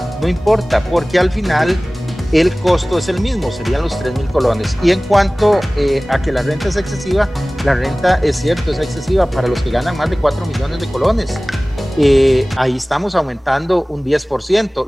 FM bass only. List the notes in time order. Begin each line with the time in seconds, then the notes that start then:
0.22 B1
0.47 B2
0.71 B1
0.96 B2
1.21 B1
1.34 B2
1.45 B2
1.70 B1
1.94 B2
2.19 G#1
2.44 G#2
2.68 G#1
2.93 G#2
3.17 G#1
3.42 G#2
3.56 G#1
3.67 G#1
3.91 G#2
4.16 G#1
4.40 G#2
4.65 G#1
4.90 G#2
5.14 G#1
5.28 G#2
5.39 G#2
5.53 G#1
5.63 G#1
5.88 C#3
6.12 C#2
6.37 C#3
6.62 C#2
6.86 C#3
7.11 C#2
7.35 C#3
7.49 C#2
7.60 C#2
7.85 B2
8.09 B1
8.34 B2
8.58 B1
8.83 B2
9.08 B1
9.21 B2
9.32 B2
9.46 B1
9.57 B1
9.81 B2
10.06 G#1
10.30 G#2
10.55 G#1
10.80 G#2
11.04 G#1
11.29 G#2
11.43 G#1
11.53 G#1
11.78 G#2
12.03 G#1
12.27 G#2
12.52 G#1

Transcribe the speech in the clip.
no importa, porque al final el costo es el mismo, serían los 3 mil colones. Y en cuanto eh, a que la renta es excesiva, la renta es cierto, es excesiva para los que ganan más de 4 millones de colones. Eh, ahí estamos aumentando un 10%.